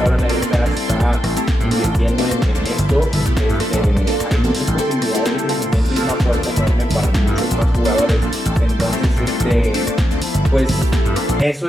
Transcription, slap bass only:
0, 0, Header, 1, 3, 480
1, 0, Start_track
1, 0, Tempo, 472441
1, 58, Time_signature, 4, 2, 24, 8
1, 11606, End_track
2, 0, Start_track
2, 0, Title_t, "Slap bass"
2, 0, Program_c, 0, 36
2, 56, Note_on_c, 0, 34, 99
2, 167, Note_off_c, 0, 34, 0
2, 538, Note_on_c, 0, 46, 105
2, 648, Note_off_c, 0, 46, 0
2, 663, Note_on_c, 0, 34, 95
2, 757, Note_off_c, 0, 34, 0
2, 904, Note_on_c, 0, 33, 101
2, 998, Note_off_c, 0, 33, 0
2, 1252, Note_on_c, 0, 33, 100
2, 1365, Note_off_c, 0, 33, 0
2, 1624, Note_on_c, 0, 45, 95
2, 1718, Note_off_c, 0, 45, 0
2, 1866, Note_on_c, 0, 33, 99
2, 1959, Note_off_c, 0, 33, 0
2, 1978, Note_on_c, 0, 38, 100
2, 2088, Note_off_c, 0, 38, 0
2, 2459, Note_on_c, 0, 33, 105
2, 2568, Note_off_c, 0, 33, 0
2, 2587, Note_on_c, 0, 38, 95
2, 2679, Note_off_c, 0, 38, 0
2, 2828, Note_on_c, 0, 31, 104
2, 2920, Note_off_c, 0, 31, 0
2, 3177, Note_on_c, 0, 31, 101
2, 3287, Note_off_c, 0, 31, 0
2, 3550, Note_on_c, 0, 43, 97
2, 3641, Note_off_c, 0, 43, 0
2, 3789, Note_on_c, 0, 34, 99
2, 3880, Note_off_c, 0, 34, 0
2, 3898, Note_on_c, 0, 34, 100
2, 4008, Note_off_c, 0, 34, 0
2, 4378, Note_on_c, 0, 46, 106
2, 4488, Note_off_c, 0, 46, 0
2, 4507, Note_on_c, 0, 34, 92
2, 4599, Note_off_c, 0, 34, 0
2, 4748, Note_on_c, 0, 33, 102
2, 4840, Note_off_c, 0, 33, 0
2, 5817, Note_on_c, 0, 38, 99
2, 5927, Note_off_c, 0, 38, 0
2, 6298, Note_on_c, 0, 33, 101
2, 6408, Note_off_c, 0, 33, 0
2, 6429, Note_on_c, 0, 38, 93
2, 6520, Note_off_c, 0, 38, 0
2, 6670, Note_on_c, 0, 31, 100
2, 6761, Note_off_c, 0, 31, 0
2, 7020, Note_on_c, 0, 31, 97
2, 7129, Note_off_c, 0, 31, 0
2, 7390, Note_on_c, 0, 43, 95
2, 7481, Note_off_c, 0, 43, 0
2, 7630, Note_on_c, 0, 34, 101
2, 7721, Note_off_c, 0, 34, 0
2, 7738, Note_on_c, 0, 34, 99
2, 7847, Note_off_c, 0, 34, 0
2, 8218, Note_on_c, 0, 46, 102
2, 8328, Note_off_c, 0, 46, 0
2, 8350, Note_on_c, 0, 34, 97
2, 8441, Note_off_c, 0, 34, 0
2, 8589, Note_on_c, 0, 33, 102
2, 8680, Note_off_c, 0, 33, 0
2, 8936, Note_on_c, 0, 33, 98
2, 9047, Note_off_c, 0, 33, 0
2, 9309, Note_on_c, 0, 45, 93
2, 9400, Note_off_c, 0, 45, 0
2, 9548, Note_on_c, 0, 33, 97
2, 9640, Note_off_c, 0, 33, 0
2, 10138, Note_on_c, 0, 33, 102
2, 10248, Note_off_c, 0, 33, 0
2, 10269, Note_on_c, 0, 38, 96
2, 10360, Note_off_c, 0, 38, 0
2, 10508, Note_on_c, 0, 31, 102
2, 10600, Note_off_c, 0, 31, 0
2, 10859, Note_on_c, 0, 31, 103
2, 10968, Note_off_c, 0, 31, 0
2, 11229, Note_on_c, 0, 43, 96
2, 11320, Note_off_c, 0, 43, 0
2, 11468, Note_on_c, 0, 34, 100
2, 11560, Note_off_c, 0, 34, 0
2, 11606, End_track
3, 0, Start_track
3, 0, Title_t, "Muted slap bass strokes"
3, 426, Note_on_c, 9, 29, 44
3, 528, Note_off_c, 9, 29, 0
3, 774, Note_on_c, 9, 29, 43
3, 875, Note_off_c, 9, 29, 0
3, 1146, Note_on_c, 9, 29, 44
3, 1247, Note_off_c, 9, 29, 0
3, 1736, Note_on_c, 9, 29, 43
3, 1838, Note_off_c, 9, 29, 0
3, 2348, Note_on_c, 9, 29, 46
3, 2450, Note_off_c, 9, 29, 0
3, 2697, Note_on_c, 9, 29, 43
3, 2799, Note_off_c, 9, 29, 0
3, 3068, Note_on_c, 9, 29, 44
3, 3170, Note_off_c, 9, 29, 0
3, 3657, Note_on_c, 9, 29, 44
3, 3759, Note_off_c, 9, 29, 0
3, 4269, Note_on_c, 9, 29, 45
3, 4371, Note_off_c, 9, 29, 0
3, 4619, Note_on_c, 9, 29, 43
3, 4720, Note_off_c, 9, 29, 0
3, 6190, Note_on_c, 9, 29, 46
3, 6291, Note_off_c, 9, 29, 0
3, 6538, Note_on_c, 9, 29, 41
3, 6640, Note_off_c, 9, 29, 0
3, 6909, Note_on_c, 9, 29, 44
3, 7011, Note_off_c, 9, 29, 0
3, 7499, Note_on_c, 9, 29, 44
3, 7601, Note_off_c, 9, 29, 0
3, 8110, Note_on_c, 9, 29, 45
3, 8212, Note_off_c, 9, 29, 0
3, 8459, Note_on_c, 9, 29, 43
3, 8561, Note_off_c, 9, 29, 0
3, 8829, Note_on_c, 9, 29, 44
3, 8931, Note_off_c, 9, 29, 0
3, 9418, Note_on_c, 9, 29, 42
3, 9520, Note_off_c, 9, 29, 0
3, 10028, Note_on_c, 9, 29, 47
3, 10130, Note_off_c, 9, 29, 0
3, 10377, Note_on_c, 9, 29, 42
3, 10479, Note_off_c, 9, 29, 0
3, 10749, Note_on_c, 9, 29, 44
3, 10850, Note_off_c, 9, 29, 0
3, 11338, Note_on_c, 9, 29, 43
3, 11439, Note_off_c, 9, 29, 0
3, 11606, End_track
0, 0, End_of_file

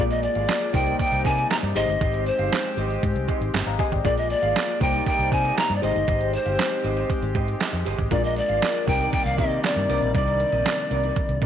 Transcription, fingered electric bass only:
0, 0, Header, 1, 2, 480
1, 0, Start_track
1, 0, Key_signature, -3, "minor"
1, 0, Tempo, 508475
1, 1899, Time_signature, 4, 2, 24, 8
1, 10813, End_track
2, 0, Start_track
2, 0, Title_t, "Fingered electric bass"
2, 0, Program_c, 0, 33
2, 0, Note_on_c, 0, 34, 104
2, 243, Note_off_c, 0, 34, 0
2, 338, Note_on_c, 0, 32, 100
2, 426, Note_off_c, 0, 32, 0
2, 698, Note_on_c, 0, 36, 93
2, 874, Note_off_c, 0, 36, 0
2, 1059, Note_on_c, 0, 36, 94
2, 1147, Note_off_c, 0, 36, 0
2, 1180, Note_on_c, 0, 48, 100
2, 1356, Note_off_c, 0, 48, 0
2, 1538, Note_on_c, 0, 43, 98
2, 1626, Note_off_c, 0, 43, 0
2, 1658, Note_on_c, 0, 32, 105
2, 1746, Note_off_c, 0, 32, 0
2, 1777, Note_on_c, 0, 31, 93
2, 1866, Note_off_c, 0, 31, 0
2, 1898, Note_on_c, 0, 32, 109
2, 2163, Note_off_c, 0, 32, 0
2, 2256, Note_on_c, 0, 31, 85
2, 2345, Note_off_c, 0, 31, 0
2, 2617, Note_on_c, 0, 32, 92
2, 2794, Note_off_c, 0, 32, 0
2, 2861, Note_on_c, 0, 44, 102
2, 2948, Note_off_c, 0, 44, 0
2, 2978, Note_on_c, 0, 36, 84
2, 3067, Note_off_c, 0, 36, 0
2, 3219, Note_on_c, 0, 32, 85
2, 3307, Note_off_c, 0, 32, 0
2, 3340, Note_on_c, 0, 31, 97
2, 3428, Note_off_c, 0, 31, 0
2, 3459, Note_on_c, 0, 32, 81
2, 3547, Note_off_c, 0, 32, 0
2, 3702, Note_on_c, 0, 32, 88
2, 3789, Note_off_c, 0, 32, 0
2, 3821, Note_on_c, 0, 34, 101
2, 4084, Note_off_c, 0, 34, 0
2, 4178, Note_on_c, 0, 32, 90
2, 4266, Note_off_c, 0, 32, 0
2, 4540, Note_on_c, 0, 36, 95
2, 4716, Note_off_c, 0, 36, 0
2, 4898, Note_on_c, 0, 36, 97
2, 4987, Note_off_c, 0, 36, 0
2, 5021, Note_on_c, 0, 48, 101
2, 5196, Note_off_c, 0, 48, 0
2, 5379, Note_on_c, 0, 43, 96
2, 5467, Note_off_c, 0, 43, 0
2, 5499, Note_on_c, 0, 32, 107
2, 5587, Note_off_c, 0, 32, 0
2, 5621, Note_on_c, 0, 31, 101
2, 5708, Note_off_c, 0, 31, 0
2, 5739, Note_on_c, 0, 32, 106
2, 6003, Note_off_c, 0, 32, 0
2, 6100, Note_on_c, 0, 31, 93
2, 6188, Note_off_c, 0, 31, 0
2, 6459, Note_on_c, 0, 32, 89
2, 6635, Note_off_c, 0, 32, 0
2, 6820, Note_on_c, 0, 32, 98
2, 6908, Note_off_c, 0, 32, 0
2, 6937, Note_on_c, 0, 44, 95
2, 7114, Note_off_c, 0, 44, 0
2, 7297, Note_on_c, 0, 41, 85
2, 7386, Note_off_c, 0, 41, 0
2, 7419, Note_on_c, 0, 31, 97
2, 7507, Note_off_c, 0, 31, 0
2, 7538, Note_on_c, 0, 32, 88
2, 7627, Note_off_c, 0, 32, 0
2, 7657, Note_on_c, 0, 34, 101
2, 7922, Note_off_c, 0, 34, 0
2, 8019, Note_on_c, 0, 32, 91
2, 8107, Note_off_c, 0, 32, 0
2, 8379, Note_on_c, 0, 36, 96
2, 8555, Note_off_c, 0, 36, 0
2, 8737, Note_on_c, 0, 36, 101
2, 8858, Note_on_c, 0, 48, 99
2, 8872, Note_off_c, 0, 36, 0
2, 9035, Note_off_c, 0, 48, 0
2, 9216, Note_on_c, 0, 43, 81
2, 9305, Note_off_c, 0, 43, 0
2, 9336, Note_on_c, 0, 36, 101
2, 9425, Note_off_c, 0, 36, 0
2, 9458, Note_on_c, 0, 34, 100
2, 9546, Note_off_c, 0, 34, 0
2, 9578, Note_on_c, 0, 36, 114
2, 9843, Note_off_c, 0, 36, 0
2, 9936, Note_on_c, 0, 34, 101
2, 10025, Note_off_c, 0, 34, 0
2, 10298, Note_on_c, 0, 36, 91
2, 10474, Note_off_c, 0, 36, 0
2, 10657, Note_on_c, 0, 36, 95
2, 10746, Note_off_c, 0, 36, 0
2, 10779, Note_on_c, 0, 48, 94
2, 10813, Note_off_c, 0, 48, 0
2, 10813, End_track
0, 0, End_of_file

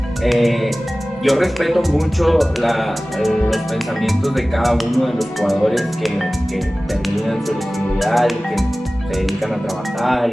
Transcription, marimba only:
0, 0, Header, 1, 2, 480
1, 0, Start_track
1, 0, Tempo, 560748
1, 1819, Time_signature, 4, 2, 24, 8
1, 8693, End_track
2, 0, Start_track
2, 0, Title_t, "Marimba"
2, 0, Program_c, 0, 12
2, 34, Note_on_c, 0, 52, 69
2, 94, Note_off_c, 0, 52, 0
2, 140, Note_on_c, 0, 50, 72
2, 609, Note_off_c, 0, 50, 0
2, 748, Note_on_c, 0, 55, 71
2, 853, Note_off_c, 0, 55, 0
2, 1096, Note_on_c, 0, 64, 74
2, 1222, Note_off_c, 0, 64, 0
2, 1469, Note_on_c, 0, 57, 70
2, 1568, Note_off_c, 0, 57, 0
2, 1575, Note_on_c, 0, 55, 79
2, 1695, Note_off_c, 0, 55, 0
2, 1947, Note_on_c, 0, 52, 73
2, 2011, Note_off_c, 0, 52, 0
2, 2060, Note_on_c, 0, 50, 68
2, 2529, Note_off_c, 0, 50, 0
2, 2672, Note_on_c, 0, 55, 73
2, 2775, Note_off_c, 0, 55, 0
2, 3019, Note_on_c, 0, 52, 95
2, 3377, Note_off_c, 0, 52, 0
2, 3388, Note_on_c, 0, 55, 95
2, 3493, Note_off_c, 0, 55, 0
2, 3497, Note_on_c, 0, 59, 104
2, 3738, Note_off_c, 0, 59, 0
2, 3866, Note_on_c, 0, 52, 68
2, 3930, Note_off_c, 0, 52, 0
2, 3977, Note_on_c, 0, 50, 79
2, 4447, Note_off_c, 0, 50, 0
2, 4589, Note_on_c, 0, 54, 72
2, 4693, Note_off_c, 0, 54, 0
2, 4938, Note_on_c, 0, 52, 100
2, 5296, Note_off_c, 0, 52, 0
2, 5313, Note_on_c, 0, 54, 100
2, 5415, Note_off_c, 0, 54, 0
2, 5420, Note_on_c, 0, 59, 99
2, 5659, Note_off_c, 0, 59, 0
2, 5795, Note_on_c, 0, 52, 73
2, 5855, Note_off_c, 0, 52, 0
2, 5898, Note_on_c, 0, 50, 72
2, 6368, Note_off_c, 0, 50, 0
2, 6511, Note_on_c, 0, 55, 74
2, 6614, Note_off_c, 0, 55, 0
2, 6859, Note_on_c, 0, 52, 104
2, 7217, Note_off_c, 0, 52, 0
2, 7232, Note_on_c, 0, 55, 97
2, 7334, Note_off_c, 0, 55, 0
2, 7341, Note_on_c, 0, 59, 100
2, 7580, Note_off_c, 0, 59, 0
2, 7712, Note_on_c, 0, 52, 73
2, 7773, Note_off_c, 0, 52, 0
2, 7818, Note_on_c, 0, 50, 73
2, 8288, Note_off_c, 0, 50, 0
2, 8431, Note_on_c, 0, 55, 72
2, 8534, Note_off_c, 0, 55, 0
2, 8693, End_track
0, 0, End_of_file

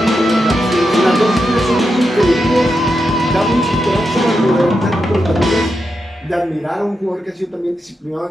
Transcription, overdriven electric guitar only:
0, 0, Header, 1, 2, 480
1, 0, Start_track
1, 0, Tempo, 432588
1, 554, Time_signature, 4, 2, 24, 8
1, 8878, End_track
2, 0, Start_track
2, 0, Title_t, "Overdriven electric guitar"
2, 0, Program_c, 0, 29
2, 86, Note_on_c, 0, 45, 89
2, 98, Note_on_c, 0, 52, 95
2, 109, Note_on_c, 0, 57, 86
2, 313, Note_off_c, 0, 45, 0
2, 324, Note_off_c, 0, 52, 0
2, 326, Note_on_c, 0, 45, 89
2, 327, Note_off_c, 0, 57, 0
2, 337, Note_on_c, 0, 52, 84
2, 341, Note_on_c, 0, 57, 92
2, 545, Note_off_c, 0, 45, 0
2, 550, Note_off_c, 0, 52, 0
2, 552, Note_off_c, 0, 57, 0
2, 570, Note_on_c, 0, 47, 94
2, 586, Note_on_c, 0, 54, 87
2, 594, Note_on_c, 0, 59, 92
2, 792, Note_off_c, 0, 47, 0
2, 800, Note_off_c, 0, 54, 0
2, 805, Note_on_c, 0, 47, 84
2, 813, Note_off_c, 0, 59, 0
2, 813, Note_on_c, 0, 54, 98
2, 826, Note_on_c, 0, 59, 94
2, 1024, Note_off_c, 0, 47, 0
2, 1032, Note_off_c, 0, 54, 0
2, 1038, Note_on_c, 0, 47, 85
2, 1043, Note_off_c, 0, 59, 0
2, 1046, Note_on_c, 0, 54, 94
2, 1056, Note_on_c, 0, 59, 94
2, 1254, Note_off_c, 0, 47, 0
2, 1267, Note_off_c, 0, 54, 0
2, 1267, Note_on_c, 0, 47, 86
2, 1276, Note_off_c, 0, 59, 0
2, 1281, Note_on_c, 0, 54, 97
2, 1289, Note_on_c, 0, 59, 99
2, 1503, Note_off_c, 0, 47, 0
2, 1516, Note_on_c, 0, 47, 85
2, 1517, Note_off_c, 0, 54, 0
2, 1524, Note_off_c, 0, 59, 0
2, 1530, Note_on_c, 0, 54, 77
2, 1538, Note_on_c, 0, 59, 86
2, 1733, Note_off_c, 0, 47, 0
2, 1747, Note_on_c, 0, 47, 75
2, 1749, Note_off_c, 0, 54, 0
2, 1762, Note_off_c, 0, 59, 0
2, 1762, Note_on_c, 0, 54, 93
2, 1775, Note_on_c, 0, 59, 92
2, 1971, Note_off_c, 0, 47, 0
2, 1985, Note_off_c, 0, 54, 0
2, 1985, Note_on_c, 0, 47, 87
2, 1991, Note_off_c, 0, 59, 0
2, 1998, Note_on_c, 0, 54, 99
2, 2004, Note_on_c, 0, 59, 102
2, 2213, Note_off_c, 0, 47, 0
2, 2225, Note_off_c, 0, 54, 0
2, 2227, Note_on_c, 0, 47, 80
2, 2237, Note_off_c, 0, 59, 0
2, 2238, Note_on_c, 0, 54, 94
2, 2250, Note_on_c, 0, 59, 86
2, 2453, Note_off_c, 0, 47, 0
2, 2458, Note_on_c, 0, 40, 69
2, 2459, Note_off_c, 0, 54, 0
2, 2465, Note_off_c, 0, 59, 0
2, 2486, Note_on_c, 0, 47, 81
2, 2505, Note_on_c, 0, 52, 95
2, 6007, Note_off_c, 0, 40, 0
2, 6012, Note_on_c, 0, 40, 84
2, 6028, Note_off_c, 0, 47, 0
2, 6032, Note_on_c, 0, 47, 92
2, 6045, Note_off_c, 0, 52, 0
2, 6050, Note_on_c, 0, 52, 100
2, 6234, Note_off_c, 0, 40, 0
2, 6244, Note_off_c, 0, 47, 0
2, 6253, Note_off_c, 0, 52, 0
2, 8878, End_track
0, 0, End_of_file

